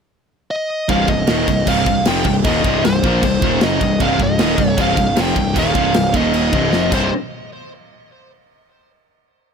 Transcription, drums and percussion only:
0.89 kick loud
0.89 crash medium
1.08 kick medium
1.08 crash medium
1.27 snare loud
1.27 crash medium
1.48 kick loud
1.48 crash medium
1.67 kick loud
1.67 crash medium
1.86 kick loud
1.86 crash medium
2.05 snare loud
2.05 crash medium
2.24 kick medium
2.24 crash medium
2.44 kick loud
2.44 crash medium
2.64 kick loud
2.64 crash medium
2.85 snare loud
2.85 crash medium
3.04 kick loud
3.04 crash medium
3.23 kick loud
3.23 crash medium
3.42 kick loud
3.42 crash medium
3.61 snare loud
3.61 crash medium
3.81 kick medium
3.81 crash medium
4.00 kick loud
4.00 crash medium
4.20 kick medium
4.20 crash soft
4.39 snare loud
4.39 crash medium
4.58 kick medium
4.58 crash medium
4.78 kick loud
4.78 crash medium
4.97 kick loud
4.97 crash medium
5.16 snare loud
5.16 crash loud
5.36 kick loud
5.36 crash medium
5.56 kick loud
5.56 crash medium
5.75 kick loud
5.75 crash medium
5.94 snare loud
5.94 crash medium
6.14 kick loud
6.14 crash medium
6.34 crash medium
6.53 kick loud
6.53 crash medium
6.73 snare medium
6.92 kick loud
6.92 crash medium

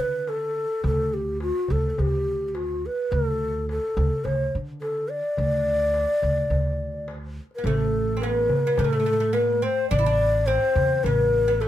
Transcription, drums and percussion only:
0.00 darbuka ka soft
0.14 darbuka ka soft
0.27 darbuka tek medium
0.84 darbuka dum medium
1.40 darbuka tek medium
1.68 darbuka dum medium
1.98 darbuka dum medium
2.27 darbuka ka soft
2.41 darbuka ka soft
2.55 darbuka tek medium
3.12 darbuka dum medium
3.69 darbuka tek medium
3.97 darbuka dum medium
4.25 darbuka dum medium
4.53 darbuka ka soft
4.68 darbuka ka soft
4.82 darbuka tek medium
5.37 darbuka dum medium
5.65 darbuka ka soft
5.94 darbuka tek medium
6.22 darbuka dum medium
6.37 darbuka ka soft
6.51 darbuka dum medium
6.94 darbuka ka soft
7.08 darbuka tek medium
7.37 darbuka ka soft
7.51 darbuka ka soft
7.66 darbuka dum medium
7.95 darbuka ka soft
8.22 darbuka tek medium
8.49 darbuka dum medium
8.77 darbuka dum medium
9.20 darbuka ka soft
9.34 darbuka tek medium
9.92 darbuka dum medium
10.48 darbuka tek medium
10.76 darbuka dum medium
11.04 darbuka dum medium
11.47 darbuka ka soft
11.62 darbuka tek medium

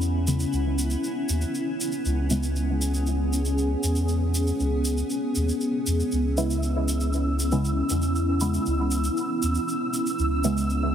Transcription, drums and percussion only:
0.01 shaker soft
0.27 shaker medium
0.40 shaker soft
0.53 shaker soft
0.79 shaker medium
0.90 shaker soft
1.04 shaker soft
1.29 shaker medium
1.41 shaker soft
1.55 shaker soft
1.81 shaker medium
1.92 shaker soft
2.05 shaker soft
2.30 shaker medium
2.43 shaker soft
2.56 shaker soft
2.81 shaker medium
2.94 shaker soft
3.06 shaker soft
3.33 shaker medium
3.45 shaker soft
3.58 shaker soft
3.83 shaker medium
3.95 shaker medium
4.08 shaker soft
4.34 shaker medium
4.47 shaker soft
4.60 shaker soft
4.85 shaker medium
4.97 shaker soft
5.10 shaker soft
5.35 shaker medium
5.49 shaker soft
5.61 shaker soft
5.87 shaker medium
6.00 shaker soft
6.12 shaker soft
6.37 shaker medium
6.50 shaker soft
6.63 shaker soft
6.88 shaker medium
7.00 shaker medium
7.13 shaker soft
7.39 shaker medium
7.52 shaker medium
7.65 shaker soft
7.89 shaker medium
8.02 shaker soft
8.15 shaker soft
8.40 shaker loud
8.54 shaker medium
8.66 shaker soft
8.91 shaker medium
9.04 shaker medium
9.17 shaker soft
9.42 shaker medium
9.55 shaker medium
9.68 shaker soft
9.94 shaker loud
10.06 shaker medium
10.19 shaker soft
10.44 shaker medium
10.57 shaker medium
10.70 shaker soft

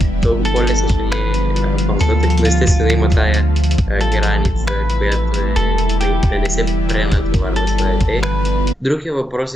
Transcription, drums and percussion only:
0.01 kick medium
0.01 closed hi-hat medium
0.23 kick loud
0.23 closed hi-hat medium
0.45 closed hi-hat medium
0.56 closed hi-hat medium
0.67 closed hi-hat medium
0.89 kick medium
0.89 closed hi-hat medium
1.12 finger snap loud
1.12 closed hi-hat medium
1.34 closed hi-hat medium
1.56 closed hi-hat medium
1.78 closed hi-hat medium
2.01 closed hi-hat medium
2.23 closed hi-hat soft
2.30 closed hi-hat medium
2.38 closed hi-hat medium
2.45 closed hi-hat medium
2.67 kick medium
2.67 closed hi-hat medium
2.90 finger snap loud
2.90 closed hi-hat medium
3.12 kick loud
3.12 closed hi-hat medium
3.34 closed hi-hat medium
3.56 closed hi-hat soft
3.64 closed hi-hat medium
3.71 closed hi-hat medium
3.78 kick loud
3.78 closed hi-hat medium
4.01 closed hi-hat medium
4.12 closed hi-hat medium
4.23 closed hi-hat medium
4.45 kick medium
4.45 closed hi-hat medium
4.67 finger snap loud
4.67 closed hi-hat medium
4.90 closed hi-hat medium
5.12 closed hi-hat medium
5.34 closed hi-hat medium
5.56 closed hi-hat medium
5.78 closed hi-hat medium
5.89 closed hi-hat medium
6.01 closed hi-hat medium
6.23 kick medium
6.23 closed hi-hat medium
6.45 finger snap loud
6.45 closed hi-hat medium
6.67 closed hi-hat medium
6.89 closed hi-hat medium
7.12 kick medium
7.12 closed hi-hat medium
7.34 kick loud
7.34 closed hi-hat medium
7.56 closed hi-hat medium
7.67 closed hi-hat medium
7.78 closed hi-hat medium
8.01 kick medium
8.01 closed hi-hat medium
8.23 finger snap loud
8.23 closed hi-hat medium
8.45 closed hi-hat medium
8.67 closed hi-hat medium

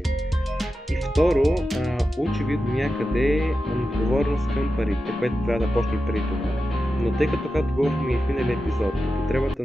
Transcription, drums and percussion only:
0.05 kick loud
0.05 closed hi-hat medium
0.19 closed hi-hat soft
0.32 kick medium
0.32 closed hi-hat medium
0.46 closed hi-hat soft
0.60 snare loud
0.60 clap medium
0.60 closed hi-hat medium
0.73 closed hi-hat soft
0.88 kick medium
0.88 closed hi-hat medium
1.01 closed hi-hat soft
1.15 kick medium
1.15 closed hi-hat medium
1.31 closed hi-hat soft
1.44 kick medium
1.44 closed hi-hat medium
1.57 closed hi-hat medium
1.70 snare medium
1.70 clap loud
1.70 closed hi-hat medium
1.84 closed hi-hat soft
1.99 kick loud
1.99 closed hi-hat medium
2.13 closed hi-hat medium

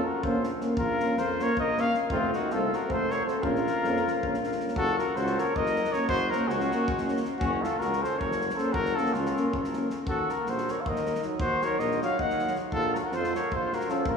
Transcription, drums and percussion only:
0.23 kick medium
0.44 snare soft
0.61 snare soft
0.77 kick medium
1.00 snare soft
1.17 snare soft
1.40 snare soft
1.57 kick medium
1.77 snare soft
1.94 snare soft
2.10 kick medium
2.33 snare soft
2.50 snare soft
2.73 snare soft
2.90 kick medium
3.10 snare soft
3.28 snare soft
3.43 kick medium
3.55 snare soft
3.67 snare soft
3.84 snare soft
3.96 snare soft
4.07 snare soft
4.23 kick medium
4.34 snare soft
4.44 snare soft
4.52 snare soft
4.60 snare soft
4.68 snare soft
4.76 kick medium
4.99 snare soft
5.16 snare soft
5.26 snare soft
5.38 snare soft
5.56 kick medium
5.66 snare soft
5.76 snare soft
5.85 snare soft
5.93 snare soft
6.09 kick medium
6.32 snare soft
6.49 snare soft
6.60 snare soft
6.71 snare soft
6.88 kick loud
6.98 snare soft
7.08 snare soft
7.17 snare soft
7.25 snare soft
7.41 kick loud
7.64 snare soft
7.81 snare soft
7.93 snare soft
8.04 snare soft
8.21 kick medium
8.32 snare soft
8.41 snare soft
8.50 snare soft
8.58 snare soft
8.74 kick medium
8.85 snare soft
8.97 snare soft
9.06 snare soft
9.14 snare soft
9.26 snare soft
9.37 snare soft
9.53 kick medium
9.64 snare soft
9.73 snare soft
9.90 snare soft
10.07 kick medium
10.29 snare soft
10.46 snare soft
10.58 snare soft
10.68 snare soft
10.86 kick medium
10.96 snare soft
11.06 snare soft
11.15 snare soft
11.22 snare soft
11.40 kick loud
11.62 snare soft
11.79 snare soft
11.91 snare soft
12.02 snare soft
12.19 kick medium
12.30 snare soft
12.39 snare soft
12.47 snare soft
12.55 snare soft
12.72 kick medium
12.95 snare soft
13.12 snare soft
13.24 snare soft
13.35 snare soft
13.52 kick medium
13.72 snare soft
13.81 snare soft
13.89 snare soft
14.06 kick medium

